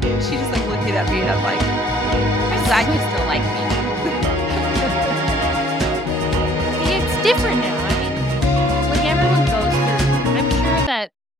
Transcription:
0.02 upright bass G#1, string section B2 F#3 G#3 D#4 G#4 B4 F#5, tine electric piano G#3 D#4 F#4 A#4 B4, clean electric guitar B3 F#4 A#4, kick, crash
0.17 muted clean electric guitar stroke
0.29 upright bass G#1, muted clean electric guitar stroke, open hi-hat
0.43 clean electric guitar B3 F#4 A#4
0.54 kick, snare, clap, closed hi-hat
0.69 upright bass G#1, muted clean electric guitar stroke
0.81 upright bass G#2, open hi-hat
0.95 muted clean electric guitar stroke
1.08 muted clean electric guitar stroke, kick, closed hi-hat
1.21 upright bass G#1, clean electric guitar B3 F#4 A#4
1.33 upright bass G#2, open hi-hat
1.48 muted clean electric guitar stroke
1.60 upright bass G#2, clean electric guitar B3 F#4 A#4, kick, snare, clap, closed hi-hat
1.74 muted clean electric guitar stroke
1.87 upright bass A#1, muted clean electric guitar stroke, open hi-hat
2.00 upright bass G1, clean electric guitar B3 F#4 A#4
2.11 upright bass G#1, tine electric piano G#3 D#4 F#4 A#4 B4, clean electric guitar B3 F#4 A#4, kick, closed hi-hat
2.27 muted clean electric guitar stroke
2.39 upright bass G#1, muted clean electric guitar stroke, open hi-hat
2.52 clean electric guitar B3 F#4 A#4
2.64 kick, snare, clap, closed hi-hat
2.79 upright bass G#1, muted clean electric guitar stroke
2.91 upright bass G#2, open hi-hat
3.05 muted clean electric guitar stroke
3.17 muted clean electric guitar stroke, kick, closed hi-hat
3.32 upright bass G#1, clean electric guitar B3 F#4 A#4
3.43 upright bass G#2, open hi-hat
3.58 muted clean electric guitar stroke
3.69 upright bass G#2, clean electric guitar B3 F#4 A#4, kick, snare, clap, closed hi-hat
3.84 muted clean electric guitar stroke
3.97 upright bass D2, muted clean electric guitar stroke, open hi-hat
4.11 clean electric guitar B3 F#4 A#4
4.21 upright bass D#2, tine electric piano D#3 D#4 F4 F#4 C#5, string section D#3 C#4 A#4 F5, clean electric guitar F#4 C#5 D#5, kick, closed hi-hat, shaker
4.37 muted clean electric guitar stroke, shaker
4.49 upright bass D#2, muted clean electric guitar stroke, open hi-hat
4.63 clean electric guitar F#4 C#5 D#5, shaker
4.74 kick, snare, clap, closed hi-hat, shaker
4.89 upright bass D#2, muted clean electric guitar stroke, shaker
5.02 upright bass D#3, open hi-hat, shaker
5.16 muted clean electric guitar stroke, shaker
5.28 muted clean electric guitar stroke, kick, closed hi-hat, shaker
5.42 upright bass D#2, clean electric guitar F#4 C#5 D#5, shaker
5.53 upright bass D#3, muted clean electric guitar stroke, open hi-hat, shaker
5.68 muted clean electric guitar stroke, shaker
5.80 upright bass D#3, clean electric guitar F#4 C#5 D#5, kick, snare, clap, closed hi-hat, shaker
5.94 muted clean electric guitar stroke, shaker
6.06 upright bass D#2, tine electric piano D#3 D#4 F#4 A#4 C#5, string section D#3 B3 A#4 D#5, muted clean electric guitar stroke, open hi-hat
6.20 upright bass D2, clean electric guitar F#4 A#4 D#5, shaker
6.32 upright bass D#2, clean electric guitar F#4 A#4 D#5, kick, closed hi-hat, shaker
6.47 muted clean electric guitar stroke, shaker
6.60 upright bass D#2, muted clean electric guitar stroke, open hi-hat
6.73 clean electric guitar F#4 A#4 D#5, shaker
6.84 muted clean electric guitar stroke, kick, snare, clap, closed hi-hat, shaker
6.99 upright bass D#2, muted clean electric guitar stroke, shaker
7.11 upright bass D#3, open hi-hat, shaker
7.26 muted clean electric guitar stroke, shaker
7.38 upright bass D#3, muted clean electric guitar stroke, kick, closed hi-hat, shaker
7.51 clean electric guitar F#4 A#4 D#5, shaker
7.62 muted clean electric guitar stroke, open hi-hat, shaker
7.78 upright bass D#2, muted clean electric guitar stroke, shaker
7.89 upright bass F#2, clean electric guitar F#4 A#4 D#5, kick, snare, clap, closed hi-hat, shaker
8.04 muted clean electric guitar stroke, shaker
8.16 upright bass C2, muted clean electric guitar stroke, open hi-hat
8.29 clean electric guitar F#4 A#4 D#5, shaker
8.41 upright bass C#2, tine electric piano C#3 B3 D#4 F4 C#5, string section C#3 G#3 B3 F4 F5, muted clean electric guitar stroke, kick, crash, shaker
8.56 clean electric guitar F4 B4 C#5, shaker
8.69 upright bass C#2, clean electric guitar F4 B4 C#5, open hi-hat, shaker
8.83 muted clean electric guitar stroke, shaker
8.93 kick, snare, clap, closed hi-hat, shaker
9.09 upright bass C#2, muted clean electric guitar stroke, shaker
9.21 upright bass C#3, clean electric guitar F4 B4 C#5, open hi-hat
9.35 muted clean electric guitar stroke, shaker
9.47 muted clean electric guitar stroke, kick, closed hi-hat, shaker
9.61 upright bass C#2, muted clean electric guitar stroke, shaker
9.72 upright bass C#3, clean electric guitar F4 B4 C#5, string section G#4 G#5, open hi-hat, shaker
9.87 clean electric guitar F4 B4 C#5, shaker
9.99 upright bass C#3, muted clean electric guitar stroke, kick, snare, clap, closed hi-hat, shaker
10.12 clean electric guitar F4 B4 C#5, shaker
10.23 upright bass B1, tine electric piano B2 B3 D#4 A#4 C#5, string section C#4 D#4 A#4 A#5, clean electric guitar D#4 A#4 C#5, open hi-hat, shaker
10.39 upright bass A#1, shaker
10.51 upright bass B1, muted clean electric guitar stroke, kick, closed hi-hat, shaker
10.65 clean electric guitar D#4 A#4 C#5, shaker
10.76 upright bass B1, clean electric guitar D#4 A#4 C#5, open hi-hat, shaker

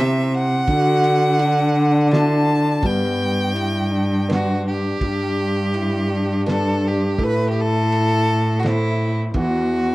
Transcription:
Already playing: upright piano C3 E4 G4 C5, cello C3, french horn E4
0.00 violin E5
0.34 violin F#5
0.67 cello D3, upright piano D3, french horn F#4, kick, ride
1.04 ride
1.39 french horn D4, ride
2.11 upright piano D4 E4 F#4, violin A5, snare, ride
2.82 cello G2, upright piano G3, french horn B3, violin G5, kick, ride
3.54 french horn E4, ride
3.93 french horn D4
4.28 upright piano D4 B4, french horn D4, snare, ride
4.33 violin F#4
4.68 violin G4
5.01 cello G2, upright piano G3, french horn D4, kick, ride
5.74 french horn E4, ride
6.10 french horn D4
6.46 upright piano D4 G4 B4, violin A4, snare, ride
6.87 violin G4
7.18 cello A2, upright piano A3, french horn E4, kick, ride
7.23 violin B4
7.50 violin G4
7.61 violin A4
7.92 ride
8.60 violin F#4, ride
8.64 upright piano E4 A4 C5, violin E4, snare
9.34 cello E2, upright piano E3, french horn F#4, violin F#4, kick, ride

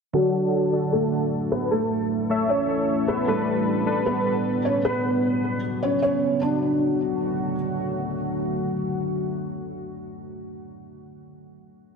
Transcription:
0.13 ambient pad A2 F#3 D4 F#4, synth keys D3 D4 F#4 A4, felt piano F#3 F#4
0.72 synth keys D3 D4 F#4 A4
0.92 felt piano A3 A4
1.12 synth keys D3 D4 F#4 A4
1.52 felt piano B3 B4
1.71 ambient pad E3 C#4 E4, felt piano A3 A4
2.29 synth keys A3 A4 C#5 E5
2.49 felt piano C#4 C#5
2.68 synth keys A3 A4 C#5 E5
3.07 synth keys A3 A4 C#5 E5, felt piano B3 B4
3.27 synth keys G3 D4 A4 B4, ambient pad G3 B3 D4, felt piano A3 A4
3.86 synth keys G3 D4 A4 B4
4.06 felt piano B3 B4
4.26 synth keys G3 D4 A4 B4
4.65 felt piano C#4 C#5
4.85 ambient pad C#3 F#3 F#4, felt piano B3 B4
5.83 felt piano C#4 C#5
6.02 felt piano C#4 C#5
6.41 ambient pad D3 F#3 A3 F#4, felt piano D4

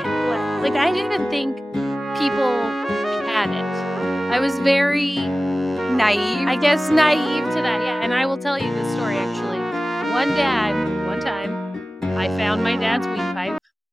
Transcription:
0.04 nylon-string guitar G#2 D#3 G#3 B3 D#4 G#4, baritone saxophone G#2, trumpet D#4 B4
0.34 trumpet B3 G#4
0.58 nylon-string guitar G#3, trumpet F#4
0.62 nylon-string guitar B3 D#4 G#4, trumpet B3
0.91 nylon-string guitar G#3 B3 D#4 G#4
1.18 nylon-string guitar G#3 B3 D#4 G#4
1.74 nylon-string guitar C#3 G#3 C#4 F4 G#4, baritone saxophone C#3, trumpet C#4 G#4
2.31 nylon-string guitar G#3 C#4 F4 G#4
2.62 nylon-string guitar C#4 F4 G#4
2.84 trumpet F4 C#5
2.89 nylon-string guitar G#3 C#4 F4 G#4
3.03 trumpet F#4 D#5
3.19 nylon-string guitar C#4 F4 G#4, trumpet C#5
3.24 trumpet F4
3.41 nylon-string guitar F#2 C#3 F#3 A#3 F#4, baritone saxophone F#2, trumpet A#3 F#4
3.45 nylon-string guitar C#4
3.98 trumpet A#4
4.02 nylon-string guitar F#3 A#3 C#4 F#4, trumpet C#4
4.31 nylon-string guitar F#3 A#3 C#4 F#4
4.59 nylon-string guitar F#3 A#3 C#4 F#4
4.90 nylon-string guitar F#3 A#3 C#4 F#4
5.16 nylon-string guitar F#2 C#3 F#3 A#3 C#4 F#4, baritone saxophone F#2
5.75 nylon-string guitar F#3 A#3 C#4 F#4, trumpet C#4 A#4
5.94 trumpet G#4
5.99 trumpet B3
6.15 trumpet A#3 F#4
6.32 nylon-string guitar F#3 A#3 C#4 F#4, trumpet A#3 F4
6.64 trumpet F#3 D#4
6.89 baritone saxophone B2, nylon-string guitar B2 F#3 B3 D#4 F#4
7.08 trumpet A#3 F#4
7.25 trumpet C#4 A#4
7.44 nylon-string guitar F#3 B3 D#4 F#4, trumpet D#4 B4
8.02 nylon-string guitar F#3 B3 D#4 F#4
8.58 baritone saxophone A#2, nylon-string guitar A#2 D3 F3 A#3 D4 A#4
9.13 nylon-string guitar F3 A#3 D4 A#4, trumpet D4 A#4
9.34 trumpet B3 G#4
9.53 trumpet A#3 F#4
9.72 nylon-string guitar F3 A#3 D4 A#4, trumpet A#3 F4
10.02 nylon-string guitar F3 A#3 D4 A#4, trumpet D#4 A#4
10.28 baritone saxophone D#2, nylon-string guitar D#3 F#3 A#3 D#4 F#4
10.48 trumpet A#3 F#4
10.66 trumpet D#4 B4
10.85 nylon-string guitar F#3 A#3 D#4 F#4, trumpet A#4
10.89 trumpet D#4
11.17 nylon-string guitar A#3 D#4 F#4
11.44 nylon-string guitar F#3 A#3 D#4 F#4
11.74 nylon-string guitar A#3 D#4 F#4
12.01 baritone saxophone F#2, nylon-string guitar F#2 C#3 F#3 A#3 C#4 F#4
12.56 nylon-string guitar F#3 A#3, trumpet A#4
12.61 trumpet C#4, nylon-string guitar C#4 F#4
12.79 trumpet B3 G#4
12.89 nylon-string guitar F#3 A#3 C#4 F#4
12.98 trumpet A#3 F#4
13.15 nylon-string guitar F#3 A#3 C#4 F#4, trumpet A#3 F4
13.46 nylon-string guitar F#3 A#3 C#4 F#4, trumpet F#3 D#4

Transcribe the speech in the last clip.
like I didn't think people had it. I was very naive. I guess naive to that. Yeah, and I will tell you this story actually. One time, one time, I found my dad's weed pipe.